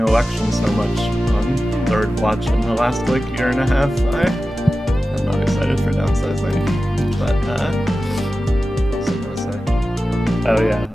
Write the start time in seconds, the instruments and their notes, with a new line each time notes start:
0.07 picked electric bass A#1, analog synth pad A#3 D4 F4, tine electric piano A#3 D4 F4 D5, lead electric guitar F4, kick, closed hi-hat, crash, downlifter
0.22 closed hi-hat
0.37 lead electric guitar A4, closed hi-hat
0.52 tine electric piano A#3 D4 F4 D5, closed hi-hat
0.67 lead electric guitar G4, snare, closed hi-hat
0.82 closed hi-hat
0.97 tine electric piano A#3 D4 F4 D5, lead electric guitar F4, closed hi-hat
1.12 closed hi-hat
1.27 tine electric piano A#3 D4 F4 D5, kick, closed hi-hat
1.42 closed hi-hat
1.57 closed hi-hat
1.72 tine electric piano A#3 D4 F4 D5, closed hi-hat
1.87 snare, closed hi-hat
2.02 closed hi-hat
2.17 tine electric piano A#3 D4 F4 G5, closed hi-hat
2.32 closed hi-hat
2.47 tine electric piano A#3 D4 F4 D5, lead electric guitar F4, analog synth pad G4, kick, closed hi-hat
2.62 snare, closed hi-hat
2.77 lead electric guitar A4, closed hi-hat
2.92 tine electric piano A#3 D4 F4 D5, closed hi-hat
3.07 lead electric guitar G4, snare, closed hi-hat
3.22 closed hi-hat
3.37 tine electric piano A#3 D4 F4 D5, lead electric guitar F4, closed hi-hat
3.52 closed hi-hat
3.67 tine electric piano A#3 D4 F4 D5, kick, closed hi-hat
3.82 closed hi-hat
3.97 kick, closed hi-hat
4.12 tine electric piano A#3 D4 F4 D5, closed hi-hat
4.27 lead electric guitar D5, snare, closed hi-hat
4.42 closed hi-hat
4.58 tine electric piano A#3 D4 F4 G5, closed hi-hat
4.73 closed hi-hat
4.87 picked electric bass G1, analog synth pad G3, tine electric piano A#3 D4 G4 D5, lead electric guitar C5, kick, closed hi-hat
5.03 closed hi-hat
5.18 closed hi-hat
5.32 tine electric piano A#3 D4 G4 D5, lead electric guitar A#4, closed hi-hat
5.48 lead electric guitar A#4, snare, closed hi-hat
5.63 closed hi-hat
5.78 tine electric piano A#3 D4 G4 D5, closed hi-hat
5.93 closed hi-hat
6.07 tine electric piano A#3 D4 G4 D5, lead electric guitar G4, kick, closed hi-hat
6.23 closed hi-hat
6.38 closed hi-hat
6.53 tine electric piano A#3 D4 G4 D5, closed hi-hat
6.68 lead electric guitar F4, snare, closed hi-hat
6.83 closed hi-hat
6.98 tine electric piano A#3 D4 G4 G5, closed hi-hat
7.13 closed hi-hat
7.27 tine electric piano A#3 D4 G4 D5, analog synth pad C4, lead electric guitar G4, kick, closed hi-hat
7.43 snare, closed hi-hat
7.58 lead electric guitar A#4, closed hi-hat
7.73 tine electric piano A#3 D4 G4 D5, closed hi-hat
7.88 lead electric guitar A4, snare, closed hi-hat
8.03 closed hi-hat
8.18 tine electric piano A#3 D4 G4 D5, lead electric guitar G4, closed hi-hat
8.33 closed hi-hat
8.47 tine electric piano A#3 D4 G4 D5, kick, closed hi-hat
8.63 closed hi-hat
8.77 kick, closed hi-hat
8.92 tine electric piano A#3 D4 G4 D5, closed hi-hat
9.07 snare, closed hi-hat
9.22 closed hi-hat
9.37 tine electric piano A#3 D4 G4 G5, closed hi-hat
9.52 closed hi-hat
9.67 picked electric bass A#1, analog synth pad F3 D4, tine electric piano A#3 D4 F4 D5, lead electric guitar F4, kick, closed hi-hat
9.82 closed hi-hat
9.97 lead electric guitar A4, closed hi-hat
10.12 tine electric piano A#3 D4 F4 D5, closed hi-hat
10.27 lead electric guitar G4, snare, closed hi-hat
10.42 closed hi-hat
10.57 tine electric piano A#3 D4 F4 D5, lead electric guitar F4, closed hi-hat
10.72 closed hi-hat